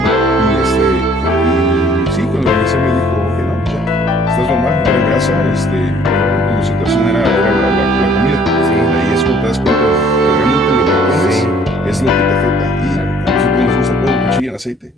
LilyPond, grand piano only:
<<
  \new Staff \with { instrumentName = "Grand piano" } { \time 6/8 \key c \major \tempo 4. = 50 << { r2. | r4. r16 <b' e''>16 <d'' g''>16 <e'' a''>16 <c'' f''>16 <b' e''>16~ | <b' e''>16 r2 r8. | r2. |
r2. | r2 <a' d''>8 <d'' g''>16 <b' f''>16 | } \\ { <a e' g' b' c''>4 r8 <a e' g' a'>4 r8 | <a e' f' c''>4 r2 | <g c' e' c''>4 r8 <g d' f' bes' b'>4 r8 | <g b e' bes' b'>4 r8 <c g e' g'>4 r8 |
<a d' fis' c''>4 r8 <a d' f' fis' b'>4 r8 | <g d' f' b'>4 r8 <g d' f' fis' g'>4 r8 | } >> }
  \new Staff \with { instrumentName = "Grand piano" } { \clef bass \time 6/8 \key c \major c4. r4. | r2. | g,4. g,4. | c4. r4. |
d4. r4. | g,4. r4. | }
>>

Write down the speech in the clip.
Y este, y sí, cuando regresé me dijo, ok, no, pues ya, estás normal, era grasa, este, Oh, tu situación era, era la, la- la comida. Sí. La- y es cuando te das cuenta que realmente lo que comes Sí. Es lo que te afecta. Y Claro. a nosotros nos gusta todo lo que chilla en aceite.